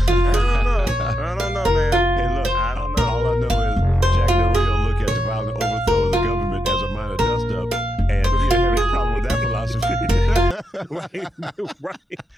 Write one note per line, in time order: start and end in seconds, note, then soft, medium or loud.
0.00 0.80 F1 medium
0.08 0.33 F4 medium
0.34 0.85 G#4 medium
0.87 1.62 A#1 medium
0.87 1.38 C#5 medium
1.40 1.65 F5 medium
1.65 2.91 F1 medium
1.65 1.91 A#4 medium
1.92 2.43 F4 medium
2.45 2.96 C5 medium
2.97 3.46 A#1 medium
2.97 3.49 A#4 medium
3.50 3.75 G1 medium
3.50 4.01 F5 medium
3.76 5.02 F1 medium
4.02 4.28 C5 medium
4.28 4.54 F4 medium
4.55 5.06 G#4 medium
5.08 5.83 A#1 medium
5.08 5.59 C#5 medium
5.61 5.87 F5 medium
5.87 7.12 F1 medium
5.87 6.13 A#4 medium
6.13 6.65 F4 medium
6.66 7.17 C5 medium
7.19 7.94 A#1 medium
7.19 7.70 A#4 medium
7.71 8.23 F5 medium
7.98 9.24 F1 medium
8.24 8.50 C5 medium
8.51 8.76 F4 medium
8.77 9.28 G#4 medium
9.30 10.05 A#1 medium
9.30 9.81 C#5 medium
9.82 10.08 F5 medium
10.09 10.51 F1 medium
10.09 10.35 A#4 medium
10.36 10.51 F4 medium